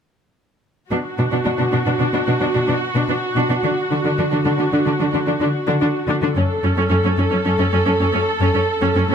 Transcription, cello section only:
0.91 B2
1.18 B2
1.32 B2
1.46 B2
1.59 B2
1.73 B2
1.86 B2
1.99 B2
2.13 B2
2.27 B2
2.41 B2
2.55 B2
2.68 B2
2.95 B2
3.09 B2
3.36 B2
3.50 B2
3.63 D3
3.90 D3
4.04 D3
4.18 D3
4.31 D3
4.45 D3
4.58 D3
4.72 D3
4.86 D3
5.00 D3
5.13 D3
5.27 D3
5.40 D3
5.68 D3
5.81 D3
6.08 D3
6.22 D3
6.35 F#2
6.63 F#2
6.76 F#2
6.90 F#2
7.04 F#2
7.17 F#2
7.31 F#2
7.45 F#2
7.58 F#2
7.72 F#2
7.86 F#2
7.99 F#2
8.13 F#2
8.40 F#2
8.54 F#2
8.81 F#2
8.95 F#2
9.08 A2

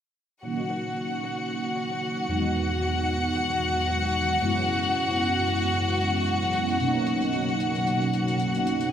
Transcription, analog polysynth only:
0.42 A#3 C#4 D#4 F#4
2.28 E2 G#3 B3 D#4 F#4
4.40 F#2 G#3 B3 C#4 E4
6.79 B2 F#3 A#3 C#4 D#4

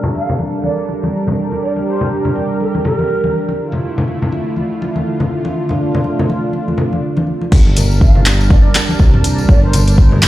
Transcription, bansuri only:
0.14 F5
0.64 D5
1.62 D5
1.87 C5
2.61 A#4
2.85 A#4
8.01 F5
8.51 D5
9.49 D5
9.63 C5
9.98 C5

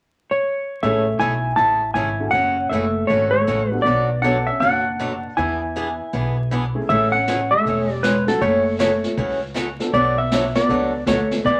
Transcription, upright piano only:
0.82 C#4 E4 G#4 A4
2.20 C#4 E4 F#4 A4
3.71 B3 D4 F#4 A4
4.24 B3 D4 F#4 A4
6.75 A3 C#4 E4 G#4
8.27 A3 C#4 E4 F#4
9.79 B3 D4 F#4 A4
10.68 B3 D4 F#4 A4

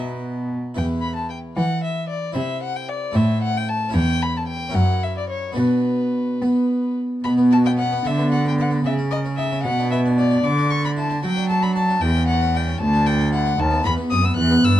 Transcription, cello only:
Already playing: B2
0.77 E2
1.57 E3
2.36 C3
3.15 A2
3.94 E2
4.75 F#2
5.57 B2
6.42 B3
7.25 B2
8.06 D3
8.85 C#3
9.65 B2
10.45 D3
11.25 F#3
12.02 E2
12.82 D2
13.59 D#2
13.86 E2
14.11 F#2
14.37 E2
14.63 G2

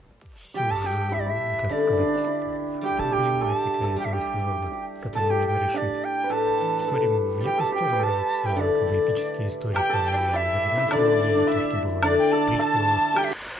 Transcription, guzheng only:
0.55 G3
1.69 D3
2.81 G3
3.96 G3
5.13 A2
6.29 A2
6.60 E3
6.87 A3
7.40 G3
8.56 D3
8.87 A3
9.17 D4
10.88 D3
11.19 A3
11.48 D4
12.02 D3
13.15 G3

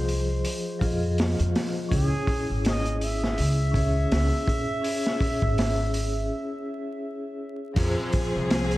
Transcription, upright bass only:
Already playing: C2
0.82 F2
1.40 F2
1.92 C#2
2.50 G#1
3.39 C#2
4.12 C#2
5.43 G#1
7.77 F2
8.36 C2

